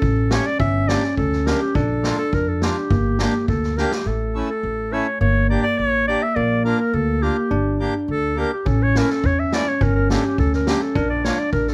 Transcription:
0.00 0.37 A1 medium
0.00 0.56 C#4 medium
0.00 0.34 A4 medium
0.00 kick medium
0.30 0.45 A3 medium
0.30 0.45 C#4 medium
0.30 0.46 G4 medium
0.30 0.48 C#5 medium
0.30 snare medium
0.46 0.59 D5 loud
0.59 0.94 G1 loud
0.59 1.78 C#4 medium
0.59 0.89 E5 medium
0.59 kick medium
0.88 1.03 A#3 medium
0.88 1.03 D4 medium
0.88 1.03 G4 medium
0.88 1.17 D5 medium
0.88 snare medium
1.03 snare soft
1.17 1.52 D2 medium
1.17 1.48 A4 medium
1.17 kick medium
1.32 snare soft
1.46 1.61 A#3 medium
1.46 1.61 D4 medium
1.46 1.61 G4 medium
1.46 1.61 A#4 medium
1.46 snare medium
1.62 1.77 G4 medium
1.75 2.10 A#1 medium
1.75 2.94 D4 loud
1.75 2.18 A4 medium
1.75 kick loud
2.03 2.18 A#3 medium
2.03 2.18 D4 medium
2.03 2.18 F4 medium
2.03 snare medium
2.18 2.35 A4 loud
2.32 2.67 F2 medium
2.32 2.50 A#4 medium
2.32 kick medium
2.48 2.65 A4 medium
2.62 2.76 A#3 medium
2.62 2.77 D4 medium
2.62 2.77 F4 medium
2.62 3.48 G4 medium
2.62 snare medium
2.91 3.25 G1 loud
2.91 3.74 A#3 medium
2.91 kick medium
3.19 3.34 A#3 medium
3.19 3.34 D4 medium
3.19 3.34 G4 medium
3.19 snare medium
3.48 3.83 D2 medium
3.48 3.78 A4 medium
3.48 kick medium
3.63 snare soft
3.77 3.92 A#3 medium
3.77 3.92 D4 medium
3.77 3.92 G4 medium
3.77 3.94 A#4 medium
3.77 snare soft
3.92 4.10 G4 medium
3.92 snare medium
4.06 4.40 A1 medium
4.06 5.25 A3 medium
4.06 4.49 A4 medium
4.34 4.49 A3 medium
4.34 4.50 C#4 medium
4.34 4.50 E4 medium
4.50 4.94 A4 medium
4.63 4.98 A1 medium
4.92 5.07 A3 medium
4.92 5.07 C#4 medium
4.92 5.07 E4 medium
4.92 5.20 C#5 medium
5.21 5.55 G1 loud
5.21 6.35 A#3 medium
5.21 5.48 C#5 medium
5.50 5.64 A#3 medium
5.50 5.65 D4 medium
5.50 5.65 G4 medium
5.50 5.62 D5 medium
5.63 5.80 D5 loud
5.78 6.13 A1 medium
5.78 6.07 C#5 loud
6.08 6.22 A#3 medium
6.08 6.22 D4 medium
6.08 6.23 G4 medium
6.08 6.24 D5 loud
6.23 6.37 E5 medium
6.35 6.71 A#1 medium
6.35 7.55 A#3 medium
6.35 6.64 D5 medium
6.65 6.79 A#3 medium
6.65 6.79 D4 medium
6.65 6.79 F4 medium
6.65 6.78 A#4 medium
6.79 6.95 A#4 medium
6.93 7.28 D2 loud
6.93 7.24 A4 loud
7.22 7.36 A#3 medium
7.22 7.37 D4 medium
7.22 7.37 F4 medium
7.22 7.81 G4 medium
7.51 7.85 G1 loud
7.51 8.33 D4 medium
7.80 7.94 A#3 medium
7.80 7.94 D4 medium
7.80 7.94 G4 medium
8.08 8.43 D2 medium
8.08 8.36 A4 loud
8.36 8.51 A#3 medium
8.36 8.51 D4 medium
8.36 8.52 G4 medium
8.36 8.52 A#4 medium
8.52 8.69 G4 medium
8.66 9.00 A1 loud
8.66 9.80 C#4 medium
8.66 8.84 A4 medium
8.66 kick medium
8.83 8.99 C#5 medium
8.95 9.09 A3 medium
8.95 9.10 C#4 medium
8.95 9.10 E4 medium
8.95 9.12 A#4 medium
8.95 snare medium
9.10 9.27 A4 medium
9.10 snare soft
9.24 9.58 E2 medium
9.24 9.41 C#5 medium
9.24 kick medium
9.39 9.55 E5 medium
9.52 9.66 A3 medium
9.52 9.66 C#4 medium
9.52 9.67 E4 medium
9.52 9.70 D5 loud
9.52 snare medium
9.68 9.84 C#5 medium
9.81 10.15 G1 loud
9.81 10.99 C#4 loud
9.81 9.95 A#4 medium
9.81 kick medium
9.95 10.08 A#4 medium
10.10 10.24 A#3 medium
10.10 10.24 D4 medium
10.10 10.24 G4 medium
10.10 10.27 A4 medium
10.10 snare medium
10.26 10.38 G4 medium
10.38 10.72 D2 medium
10.38 10.52 A4 loud
10.38 kick medium
10.53 10.67 A#4 medium
10.53 snare soft
10.67 10.81 A#3 medium
10.67 10.81 D4 medium
10.67 10.81 G4 medium
10.67 10.83 G4 medium
10.67 snare medium
10.81 10.98 A4 medium
10.95 11.30 A#1 loud
10.95 11.74 D4 loud
10.95 11.09 A#4 medium
10.95 kick medium
11.10 11.26 D5 medium
11.24 11.38 A#3 medium
11.24 11.38 D4 medium
11.24 11.39 F4 medium
11.24 11.41 C#5 medium
11.24 snare medium
11.39 11.52 D5 medium
11.53 11.74 A1 loud
11.53 11.70 A#4 medium
11.53 kick medium
11.67 11.74 A4 medium
11.67 snare soft

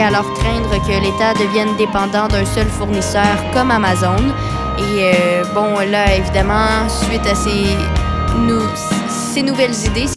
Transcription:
0.00 0.39 C3 medium
0.00 0.40 G3 medium
0.00 0.11 C4 medium
0.07 0.38 C3 medium
0.07 0.41 D#4 medium
0.07 0.41 G4 medium
0.07 0.35 C5 medium
0.07 closed hi-hat medium
0.11 0.41 C4 soft
0.37 1.35 C3 medium
0.37 1.92 C5 medium
0.41 0.69 C2 medium
0.41 1.03 G3 medium
0.41 1.04 C4 medium
0.41 1.05 D#4 medium
0.41 1.05 G4 medium
0.41 kick medium
0.41 closed hi-hat medium
0.72 1.00 D#2 medium
0.72 kick medium
0.72 closed hi-hat medium
1.04 1.36 G3 medium
1.04 1.36 C4 medium
1.04 1.35 D#4 medium
1.04 1.34 G4 medium
1.04 closed hi-hat soft
1.35 2.28 C3 medium
1.35 2.28 G3 medium
1.35 2.00 C4 medium
1.35 1.99 D#4 medium
1.35 1.97 G4 medium
1.35 snare medium
1.35 closed hi-hat medium
1.67 closed hi-hat medium
1.98 2.30 C4 medium
1.98 2.31 D#4 medium
1.98 2.28 G4 medium
1.98 closed hi-hat medium
2.29 2.58 G#1 medium
2.29 3.26 G#2 medium
2.29 2.91 D#3 medium
2.29 2.93 G#3 medium
2.29 2.94 C4 medium
2.29 2.94 D#4 medium
2.29 kick medium
2.29 closed hi-hat medium
2.61 3.73 F1 medium
2.61 kick medium
2.61 closed hi-hat soft
2.92 3.25 D#3 medium
2.92 3.24 G#3 medium
2.92 3.24 C4 medium
2.92 3.24 D#4 medium
2.92 closed hi-hat soft
3.24 4.16 G#2 medium
3.24 4.17 D#3 medium
3.24 3.87 G#3 medium
3.24 3.86 C4 medium
3.24 3.86 D#4 medium
3.24 3.53 G#4 medium
3.24 snare medium
3.24 closed hi-hat medium
3.54 3.86 C5 medium
3.54 closed hi-hat medium
3.86 4.15 G#2 medium
3.86 4.18 G#3 soft
3.86 4.18 C4 medium
3.86 4.20 D#4 medium
3.86 4.15 D#5 medium
3.86 closed hi-hat medium
4.16 4.46 G#1 medium
4.16 5.12 G#2 medium
4.16 4.80 D#3 medium
4.16 4.81 G#3 medium
4.16 4.81 C4 medium
4.16 4.83 D#4 medium
4.16 5.71 D#5 medium
4.16 kick loud
4.16 closed hi-hat medium
4.49 4.77 C2 medium
4.49 closed hi-hat soft
4.81 5.13 D#3 medium
4.81 5.12 G#3 medium
4.81 5.12 C4 medium
4.81 5.12 D#4 medium
4.81 closed hi-hat soft
5.12 6.06 G#2 medium
5.12 6.06 D#3 medium
5.12 5.76 G#3 medium
5.12 5.75 C4 medium
5.12 5.75 D#4 medium
5.12 snare medium
5.12 closed hi-hat medium
5.44 closed hi-hat medium
5.75 6.06 G#3 soft
5.75 6.06 C4 medium
5.75 6.08 D#4 medium
5.75 closed hi-hat medium
6.06 6.35 D#1 medium
6.06 7.03 D#2 medium
6.06 7.01 A#2 medium
6.06 6.69 D#3 medium
6.06 6.70 G3 medium
6.06 6.70 A#3 medium
6.06 6.72 D#4 medium
6.06 kick loud
6.06 closed hi-hat medium
6.39 7.51 C2 medium
6.39 kick medium
6.39 closed hi-hat medium
6.69 7.01 D#3 medium
6.69 7.01 G3 medium
6.69 7.00 A#3 medium
6.69 6.99 D#4 medium
6.69 closed hi-hat medium
7.01 7.95 D#2 medium
7.01 7.95 A#2 medium
7.01 7.66 D#3 medium
7.01 7.64 G3 medium
7.01 7.64 A#3 medium
7.01 7.63 D#4 medium
7.01 7.51 D#5 medium
7.01 snare medium
7.01 closed hi-hat medium
7.34 closed hi-hat medium
7.47 7.63 F5 medium
7.63 7.93 D#2 medium
7.63 7.96 D#3 soft
7.63 7.96 G3 medium
7.63 7.96 A#3 medium
7.63 7.97 D#4 medium
7.63 7.95 G5 medium
7.63 closed hi-hat medium
7.95 8.24 D#1 medium
7.95 8.91 D#2 medium
7.95 8.91 A#2 medium
7.95 8.58 D#3 medium
7.95 8.58 G3 medium
7.95 8.59 A#3 medium
7.95 8.60 D#4 medium
7.95 9.18 D#5 medium
7.95 kick medium
7.95 closed hi-hat medium
8.28 8.56 G1 medium
8.28 kick medium
8.28 closed hi-hat soft
8.59 8.90 D#3 medium
8.59 8.90 G3 medium
8.59 8.90 A#3 medium
8.59 8.89 D#4 medium
8.59 closed hi-hat soft
8.90 9.84 D#2 medium
8.90 9.84 A#2 medium
8.90 9.54 D#3 medium
8.90 9.54 G3 medium
8.90 9.53 A#3 medium
8.90 9.52 D#4 medium
8.90 snare medium
8.90 closed hi-hat medium
9.23 closed hi-hat soft
9.53 9.85 D#3 soft
9.53 9.84 G3 medium
9.53 9.84 A#3 medium
9.53 9.83 D#4 medium
9.53 closed hi-hat soft
9.84 10.13 F1 medium
9.84 10.13 F2 medium
9.84 10.13 C3 medium
9.84 10.13 F3 medium
9.84 10.13 G#3 medium
9.84 10.13 C4 medium
9.84 10.13 F4 medium
9.84 kick loud
9.84 closed hi-hat medium

